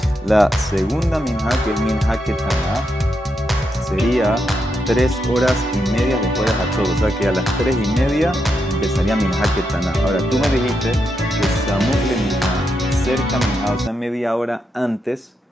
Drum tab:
CC |----------------|----------------|----------------|----------------|
HH |xxxxxxxxxxxxxxxx|xxxxxxxxxxxxxxxx|xxxxxxxxxxxxxxxx|xxxxxxxxxxxxxxxx|
TB |----------------|----------------|xx-xxx-xxx-xxx-x|xx-xxx-xxx-xxx-x|
CP |----x-------x---|----x-x-----x---|----x-------x---|----x-x-----x---|
SD |----------------|----------------|----------------|----------------|
BD |o---o---o---o---|o---o---o---oo--|o---o---o---o---|o---o---o---oo--|

CC |----------------|----------------|x---------------|
HH |xxxxxxxxxxxxxxxx|xxxxxxxxxxxxxxxx|xxxxxxxxxxxxxxxx|
TB |xx-xxx-xxx-xxx-x|xx-xxx-xxx-xxx-x|xx-xxx-xxx-xxx-x|
CP |----x-------x---|----x-x-----x---|----x-------x---|
SD |----------------|------------o--o|----------------|
BD |o---o---o---o---|o---o---o---oo--|o---o---o---o---|